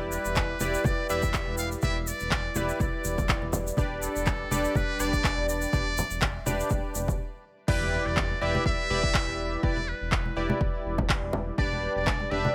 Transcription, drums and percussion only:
0.12 shaker medium
0.25 shaker medium
0.35 kick loud
0.35 clap loud
0.35 low conga medium
0.35 shaker soft
0.60 high conga loud
0.60 shaker medium
0.74 shaker soft
0.84 kick loud
0.84 high conga loud
0.84 shaker soft
1.09 shaker medium
1.23 kick medium
1.23 shaker soft
1.34 kick loud
1.34 clap loud
1.34 shaker soft
1.58 shaker medium
1.72 shaker medium
1.82 kick loud
1.82 high conga medium
1.82 shaker soft
2.07 shaker medium
2.20 shaker soft
2.31 kick loud
2.31 clap loud
2.31 low conga medium
2.31 shaker soft
2.55 high conga loud
2.55 shaker medium
2.69 shaker soft
2.80 kick loud
2.80 high conga loud
2.80 shaker soft
3.05 high conga medium
3.05 shaker medium
3.18 kick medium
3.18 high conga medium
3.18 low conga medium
3.18 shaker soft
3.28 kick loud
3.28 clap loud
3.28 shaker soft
3.42 high conga medium
3.53 low conga medium
3.53 shaker loud
3.67 shaker medium
3.77 kick loud
3.77 high conga medium
3.77 shaker soft
4.02 shaker medium
4.16 shaker soft
4.26 kick loud
4.26 clap medium
4.26 low conga medium
4.26 shaker soft
4.51 high conga medium
4.51 shaker medium
4.64 shaker soft
4.75 kick loud
4.75 high conga loud
4.75 shaker soft
5.00 shaker medium
5.13 kick medium
5.13 shaker medium
5.24 kick loud
5.24 clap loud
5.24 shaker soft
5.49 shaker medium
5.61 shaker soft
5.73 kick loud
5.73 high conga medium
5.73 shaker soft
5.98 low conga medium
5.98 shaker medium
6.10 shaker soft
6.21 kick loud
6.21 clap loud
6.21 low conga medium
6.21 shaker soft
6.47 high conga loud
6.47 shaker medium
6.60 shaker soft
6.70 kick loud
6.70 high conga loud
6.70 shaker soft
6.95 high conga medium
6.95 shaker medium
7.08 kick medium
7.08 high conga medium
7.08 low conga medium
7.08 shaker soft
7.68 kick loud
7.68 crash loud
7.82 high conga medium
8.17 kick loud
8.17 clap loud
8.17 low conga medium
8.30 high conga medium
8.41 high conga medium
8.55 high conga loud
8.66 kick loud
8.91 high conga medium
9.03 kick medium
9.14 kick loud
9.14 clap loud
9.63 kick loud
9.77 high conga medium
10.12 kick loud
10.12 clap loud
10.26 high conga medium
10.36 high conga medium
10.50 high conga loud
10.61 kick loud
10.98 kick medium
10.98 high conga loud
10.98 low conga medium
11.09 kick loud
11.09 clap loud
11.33 low conga loud
11.58 kick loud
11.72 high conga medium
12.07 kick loud
12.07 clap loud
12.07 low conga loud
12.20 high conga medium
12.32 high conga medium
12.45 high conga loud

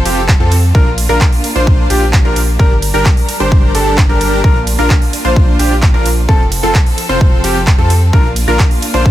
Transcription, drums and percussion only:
0.05 open hi-hat loud
0.05 ride medium
0.29 kick loud
0.29 clap loud
0.52 open hi-hat loud
0.52 ride medium
0.75 kick loud
0.98 open hi-hat loud
0.98 ride medium
1.21 kick loud
1.21 clap loud
1.32 open hi-hat medium
1.44 open hi-hat loud
1.44 ride medium
1.67 kick loud
1.90 open hi-hat loud
1.90 ride medium
2.13 kick loud
2.13 clap loud
2.36 open hi-hat loud
2.36 ride medium
2.59 kick loud
2.82 open hi-hat loud
2.82 ride medium
3.06 kick loud
3.06 clap loud
3.17 open hi-hat medium
3.29 open hi-hat loud
3.29 ride medium
3.52 kick loud
3.75 open hi-hat loud
3.75 ride medium
3.98 kick loud
3.98 clap loud
4.21 open hi-hat loud
4.21 ride medium
4.44 kick loud
4.67 open hi-hat loud
4.67 ride medium
4.90 kick loud
4.90 clap loud
5.02 open hi-hat medium
5.13 open hi-hat loud
5.13 ride medium
5.36 kick loud
5.59 open hi-hat loud
5.59 ride medium
5.82 kick loud
5.82 clap loud
6.06 open hi-hat loud
6.06 ride medium
6.29 kick loud
6.52 open hi-hat loud
6.52 ride medium
6.75 kick loud
6.75 clap loud
6.86 open hi-hat medium
6.98 open hi-hat loud
6.98 ride medium
7.21 kick loud
7.44 open hi-hat loud
7.44 ride medium
7.67 kick loud
7.67 clap loud
7.90 open hi-hat loud
7.90 ride medium
8.13 kick loud
8.36 open hi-hat loud
8.36 ride medium
8.59 kick loud
8.59 clap loud
8.71 open hi-hat medium
8.82 open hi-hat loud
8.82 ride medium
9.06 kick loud

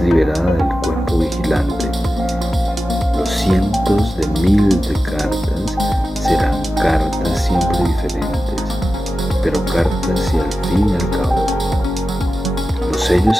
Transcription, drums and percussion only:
0.11 kick loud
0.35 open hi-hat loud
0.59 kick loud
0.84 open hi-hat loud
1.08 kick loud
1.08 tambourine medium
1.21 tambourine soft
1.32 open hi-hat loud
1.44 tambourine medium
1.56 kick loud
1.56 tambourine medium
1.70 tambourine soft
1.80 open hi-hat loud
1.93 tambourine medium
2.04 kick loud
2.04 tambourine medium
2.17 tambourine soft
2.29 open hi-hat loud
2.41 tambourine medium
2.53 kick loud
2.53 tambourine medium
2.65 tambourine soft
2.77 open hi-hat loud
2.90 tambourine medium
3.01 kick loud
3.01 tambourine medium
3.13 tambourine soft
3.26 open hi-hat loud
3.38 tambourine medium
3.50 kick loud
3.50 tambourine medium
3.62 tambourine soft
3.74 open hi-hat loud
3.86 tambourine medium
3.98 kick loud
3.98 tambourine medium
4.11 tambourine soft
4.23 open hi-hat loud
4.36 tambourine medium
4.47 kick loud
4.47 tambourine medium
4.58 tambourine soft
4.71 open hi-hat loud
4.83 tambourine medium
4.95 kick loud
4.95 tambourine medium
5.08 tambourine soft
5.19 open hi-hat loud
5.32 tambourine medium
5.43 kick loud
5.43 tambourine medium
5.56 tambourine soft
5.68 open hi-hat loud
5.80 tambourine medium
5.92 kick loud
5.92 tambourine medium
6.05 tambourine soft
6.16 open hi-hat loud
6.28 tambourine medium
6.40 kick loud
6.40 tambourine medium
6.52 tambourine soft
6.64 open hi-hat loud
6.77 tambourine medium
6.89 kick loud
6.89 tambourine medium
7.01 tambourine soft
7.13 open hi-hat loud
7.25 tambourine medium
7.37 kick loud
7.37 tambourine medium
7.49 tambourine soft
7.61 open hi-hat loud
7.73 tambourine medium
7.85 kick loud
7.85 tambourine medium
7.98 tambourine soft
8.09 open hi-hat loud
8.22 tambourine medium
8.34 kick loud
8.34 tambourine medium
8.46 tambourine soft
8.58 open hi-hat loud
8.70 tambourine medium
8.82 kick loud
8.82 tambourine medium
8.94 tambourine soft
9.06 open hi-hat loud
9.19 tambourine medium
9.30 kick loud
9.30 tambourine medium
9.43 tambourine soft
9.55 open hi-hat loud
9.67 tambourine medium
9.78 kick loud
9.78 tambourine medium
9.91 tambourine soft
10.03 open hi-hat loud
10.16 tambourine medium
10.27 kick loud
10.27 tambourine medium
10.40 tambourine soft
10.51 open hi-hat loud
10.63 tambourine medium
10.76 kick loud
10.76 tambourine medium
10.88 tambourine soft
11.00 open hi-hat medium
11.12 tambourine medium
11.24 kick loud
11.24 tambourine medium
11.37 tambourine soft
11.48 open hi-hat loud
11.60 tambourine medium
11.72 kick loud
11.72 tambourine medium
11.84 tambourine soft
11.97 open hi-hat loud
12.09 tambourine medium
12.21 kick loud
12.21 tambourine medium
12.33 tambourine soft
12.45 open hi-hat loud
12.57 tambourine medium
12.69 kick loud
12.69 tambourine medium
12.82 tambourine soft
12.93 open hi-hat loud
13.06 tambourine medium
13.18 kick loud
13.18 tambourine medium

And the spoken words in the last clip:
liberada del cuerpo vigilante. Los cientos de miles de cartas serán cartas siempre diferentes, pero cartas y al fin y al cabo. Los sellos